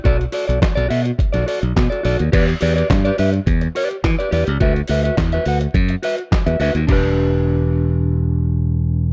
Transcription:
<<
  \new Staff \with { instrumentName = "Clean electric guitar" } { \time 4/4 \key e \minor \tempo 4 = 105 <fis' a' d''>16 r16 <fis' a' d''>16 <fis' a' d''>16 r16 <fis' a' d''>16 <fis' a' e''>16 r8 <fis' a' d''>16 <fis' a' d''>16 r8 <fis' a' d''>16 <fis' a' d''>16 r16 | <g' b' d''>16 r16 <g' b' d''>16 <g' b' d''>16 r16 <g' b' d''>16 <g' b' e''>16 r8. <g' b' d''>16 r8 <g' b' d''>16 <g' b' d''>16 r16 | <fis' b' e''>16 r16 <fis' b' e''>16 <fis' b' e''>16 r16 <fis' b' e''>16 <fis' b' fis''>16 r8. <fis' b' e''>16 r8 <fis' b' e''>16 <fis' b' e''>16 r16 | <d' g' b'>1 | }
  \new Staff \with { instrumentName = "Fingered electric bass" } { \clef bass \time 4/4 \key e \minor b,,8 r16 b,,16 r16 b,,16 b,8 r16 b,,16 r16 b,,16 b,16 r16 b,,16 dis,16 | e,8 e,8 g,8 g,8 e,8 r8 e16 r16 e,16 cis,16 | d,8 d,8 e,8 d,8 fis,8 r8. e,16 d,16 dis,16 | e,,1 | }
  \new DrumStaff \with { instrumentName = "Drums" } \drummode { \time 4/4 <hh bd>16 hh16 hho16 hh16 <hc hh bd sn>16 hh16 hho16 hh16 <hh bd>16 <hh sn>16 hho16 hh16 <hc hh bd sn>16 hh16 hho16 hh16 | <cymc hh bd>16 hh16 hho16 hh16 <hc hh bd sn>16 hh16 hho16 hh16 <hh bd>16 hh16 hho16 hh16 <hc hh bd sn>16 hh16 hho16 hh16 | <hh bd>16 hh16 hho16 hh16 <hc hh bd sn>16 hh16 hho16 hh16 <hh bd>16 hh16 hho16 hh16 <hc hh bd sn>16 hh16 hho16 hh16 | <cymc bd>4 r4 r4 r4 | }
>>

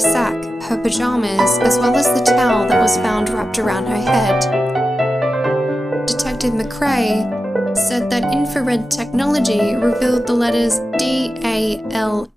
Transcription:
<<
  \new Staff \with { instrumentName = "Grand piano" } { \time 3/4 \key g \major \tempo 4 = 133 << { <gis' e''>2~ <gis' e''>8 r8 | <d'' b''>8 <b' g''>8 fis''16 e''16 <fis' d''>8 <b' fis''>8 <g' e''>8 | <ais' fis''>2~ <ais' fis''>8 r8 | <c'' g''>8 <fis' d''>8 <g' e''>8 <a' fis''>8 <a' e''>8 d''16 c''16 |
<g' c''>4 <d' b'>4. r8 | g''16 fis''16 e''8 d''16 c''16 b'16 d''16 e''8 d''8 | fis''2~ fis''8 e''16 d''16 | e''8 d''16 b'16 c''16 b'16 a'8 d''8 c''8 |
e''2~ e''8 r8 | } \\ { r2. | r2. | r2. | r2. |
r2. | <b d'>2. | <c' d'>2 <b d'>4 | c'2. |
<b d'>2 c'4 | } >> }
  \new Staff \with { instrumentName = "Grand piano" } { \clef bass \time 3/4 \key g \major e8 e'8 e8 e'8 a,8 a8 | b,8 b8 b,8 b8 b,8 b8 | fis,8 fis8 fis,8 fis8 b,8 b8 | c8 c'8 c8 c'8 c8 c'8 |
d8 d'8 d8 d'8 d8 d'8 | g,8 g8 g,8 g8 g,8 g8 | d8 d'8 d8 d'8 g,8 g8 | a,8 a8 a,8 a8 a,8 a8 |
e8 e'8 e8 e'8 a,8 a8 | }
>>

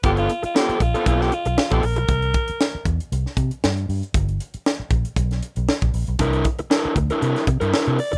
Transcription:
<<
  \new Staff \with { instrumentName = "Alto saxophone" } { \time 4/4 \key c \major \tempo 4 = 117 g'16 f'8 f'16 g'8 f'8 f'16 g'16 f'8. g'16 bes'8~ | bes'4. r2 r8 | r1 | r2. r8 d''8 | }
  \new Staff \with { instrumentName = "Overdriven electric guitar" } { \time 4/4 \key c \major <b f' a'>8 r8 <b f' a'>8 r16 <b f' a'>16 <b f' a'>8 r8. <b f' a'>8 r16 | r1 | r1 | <d' e' bes'>8 r8 <d' e' bes'>8 r16 <d' e' bes'>16 <d' e' bes'>8 r16 <d' e' bes'>16 <d' e' bes'>8 r8 | }
  \new Staff \with { instrumentName = "Fingered electric bass" } { \clef bass \time 4/4 \key c \major g,,8 r4 bes,,16 r16 b,,8 r16 b,,16 r16 bes,,16 bes,,16 b,,16 | c,8 r4 e,16 r16 c,16 r16 c16 r16 g,8 g,16 r16 | g,,8 r4 bes,,16 r16 b,,8 r16 b,,16 r16 bes,,16 bes,,16 b,,16 | c,8 r4 d,16 r16 c16 r16 c16 g,16 r16 c16 r16 fis,,16 | }
  \new DrumStaff \with { instrumentName = "Drums" } \drummode { \time 4/4 <hh bd>16 hh16 hh16 hh16 sn16 hh16 <hh bd>16 hh16 <hh bd>16 sn16 hh16 hh16 sn16 <hh bd>16 hho16 hh16 | <hh bd>16 hh16 <hh bd>16 hh16 sn8 <hh bd>16 hh16 hh16 sn16 <hh bd>16 hh16 sn16 hh16 hho16 hh16 | <hh bd>16 hh16 hh16 hh16 sn8 <hh bd>16 hh16 <hh bd>16 <hh sn>16 hh16 hh16 sn16 <hh bd>16 hho16 hh16 | <hh bd>16 hh16 <hh bd>16 hh16 sn8 <hh bd>16 hh16 hh16 <hh sn>16 <hh bd>16 hh16 sn16 hh16 hho16 hh16 | }
>>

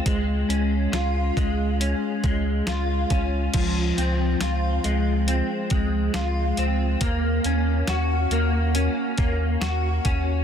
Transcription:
<<
  \new Staff \with { instrumentName = "Clean electric guitar" } { \time 4/4 \key des \major \tempo 4 = 69 aes8 des'8 f'8 aes8 des'8 aes8 f'8 des'8 | f8 c'8 f'8 aes8 c'8 aes8 f'8 c'8 | bes8 des'8 ges'8 bes8 des'8 bes8 ges'8 des'8 | }
  \new Staff \with { instrumentName = "Sub bass" } { \clef bass \time 4/4 \key des \major des,8 des,8 des,8 des,8. r16 des,8 des,8 des,8 | des,8 des,8 des,8 des,8. r16 des,8 des,8 des,8 | ees,8 ees,8 ees,8 ees,8. r16 ees,8 ees,8 ees,8 | }
  \new DrumStaff \with { instrumentName = "Drums" } \drummode { \time 4/4 <hh bd>8 hh8 <hh sn>8 <hh bd>8 hh8 <hh bd>8 <hh sn>8 <hh bd>8 | <cymc hh bd>8 hh8 <hh sn>8 hh8 hh8 <hh bd>8 <hh sn>8 hh8 | <hh bd>8 hh8 <hh sn>8 hh8 hh8 <hh bd>8 <hh sn>8 <hh bd>8 | }
>>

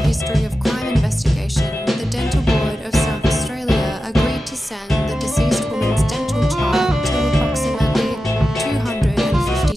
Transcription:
<<
  \new Staff \with { instrumentName = "Clean electric guitar" } { \time 4/4 \key d \mixolydian \tempo 4 = 99 r16 <fis' c'' e''>16 r8. <fis' c'' e''>16 r4 <fis' c'' e''>16 <fis' c'' e''>16 r8 <fis' c'' fis''>16 r16 | <fis' c'' e''>8 r16 <fis' c'' e''>8 <fis' c'' e''>8 r16 <fis' c'' e''>8 r16 <fis' c'' e''>8 r8. | <fis' c'' e''>16 r8 <fis' c'' e''>16 r8 <fis' c'' e''>16 r4 <fis' c'' e''>16 r8 <fis' c'' e''>16 r16 | <fis' c'' e''>16 r8 <fis' c'' e''>16 r8 <fis' c'' e''>16 r16 <fis' c'' e''>16 r16 <fis' c'' e''>16 r8. <fis' c'' e''>16 r16 | }
  \new Staff \with { instrumentName = "Horn section" } { \time 4/4 \key d \mixolydian r1 | <c' fis' a' c''>8 r16 <c' fis' a' c''>8 <c' fis' a' c''>8 r16 <c' fis' a' c''>8 r16 <c' fis' a' c''>8 r8. | r1 | r1 | }
  \new Staff \with { instrumentName = "Tenor saxophone" } { \time 4/4 \key d \mixolydian r1 | r1 | \tuplet 3/2 { a8 c'8 d'8 d'8 c'8 a8 c'8 d'8 f'8 fis'8 d'8 d'8~ } | \tuplet 3/2 { d'8 c'8 a8 c'8 a8 a8~ } a8. r16 d'16 f'16 fis'16 d'16 | }
  \new Staff \with { instrumentName = "Fingered electric bass" } { \clef bass \time 4/4 \key d \mixolydian d,8 r16 c,16 r8 a,,8 c,8 r8. a,,16 c,16 cis,16 | d,8 r16 d,8 d,8 r16 d,8 r16 d,8 r8. | d,8. d,16 r8 a,,8 r16 a,,16 r16 c,16 r16 c,16 c,16 cis,16 | d,8. d,16 r8 a,,8 r16 a,,16 r16 c,16 r16 c,16 c,16 cis,16 | }
  \new DrumStaff \with { instrumentName = "Drums" } \drummode { \time 4/4 <hh bd>8 <hh bd>8 <hh sn>8 <hh bd>8 <hh bd sn>8 <hh bd>8 <hh sn>16 sn16 hho16 bd16 | <cymc bd sn>8. <bd sn>16 r16 <bd sn>8. <bd sn>8. <cymc bd sn>16 r4 | <hh bd>8 hh16 bd16 <hh sn>8 hh16 bd16 <hh sn>8 <hh bd>8 <hh sn>16 <bd sn>16 hho8 | <hh bd>8 hh16 bd16 <hh sn>8 hh16 bd16 <hh sn>8 hh16 bd16 <hh sn>16 <bd sn>16 hho16 bd16 | }
>>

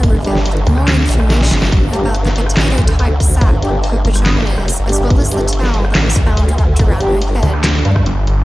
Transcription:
<<
  \new Staff \with { instrumentName = "Brass ensemble" } { \time 4/4 \key g \minor \tempo 4 = 142 r8 <g d' g'>8 r2. | r8 <g d' g'>8 r2. | r8 <g d' g'>8 r2 r8 <g d' g'>8 | r8 <g d' g'>8 r2. |
r8 <g d' g'>8 r2. | }
  \new Staff \with { instrumentName = "Detuned saw bass" } { \clef bass \time 4/4 \key g \minor r4. d,4 r4. | r1 | r4. g,,8 r2 | r1 |
r4. d,4 r8 g,,8 g,,8 | }
  \new Staff \with { instrumentName = "Wobble bass" } { \clef bass \time 4/4 \key g \minor g,,4. r4 bes,,4 g,,8 | g,,4. g,,8 a,,8 d,8 d,4 | g,,4. r8. g,,8 f,,8 g,,8 g,,16 | g,,4. g,,8 a,,8 d,8 d,4 |
g,,4. r4 g,8 r4 | }
  \new DrumStaff \with { instrumentName = "Drums" } \drummode { \time 4/4 <hh bd>8 hh16 sn16 hh8 hh16 ss16 <hc hh sn>8 hh16 ss16 <hh sn>16 sn16 <hh sn>16 sn16 | <hh bd>8 hh8 hh16 sn16 hh16 ss16 <hc hh sn>8 <hh bd>16 ss16 hh8 <hh bd>8 | <hh bd>8 hh8 hh8 hh16 ss16 <hc hh sn>8 hh16 ss16 hh8 hh8 | <hh bd>8 hh8 hh16 sn16 hh16 ss16 <hc hh sn>8 <hh bd>16 ss16 hh8 <hh bd>8 |
<hh bd>8 hh8 hh8 hh16 ss16 <hc hh sn>8 hh16 <bd ss>16 hh8 hh8 | }
>>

